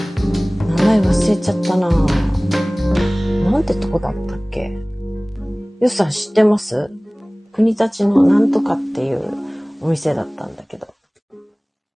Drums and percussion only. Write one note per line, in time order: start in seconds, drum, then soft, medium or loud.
0.17 kick medium
0.17 tambourine soft
0.34 closed hi-hat medium
0.34 tambourine medium
0.60 low conga medium
0.78 snare loud
0.78 closed hi-hat medium
0.78 tambourine medium
1.03 kick medium
1.03 tambourine soft
1.21 closed hi-hat medium
1.21 tambourine medium
1.46 tambourine soft
1.46 low conga medium
1.63 closed hi-hat medium
1.63 tambourine medium
1.90 kick medium
1.90 tambourine soft
2.08 snare loud
2.08 closed hi-hat medium
2.08 tambourine medium
2.34 tambourine soft
2.51 snare loud
2.51 closed hi-hat medium
2.51 tambourine loud
2.77 tambourine soft
2.95 snare loud
2.95 crash medium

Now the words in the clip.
名前忘れちゃったななんてとこだったっけ？よさん知ってます？国立のなんとかっていうお店だったんだけど。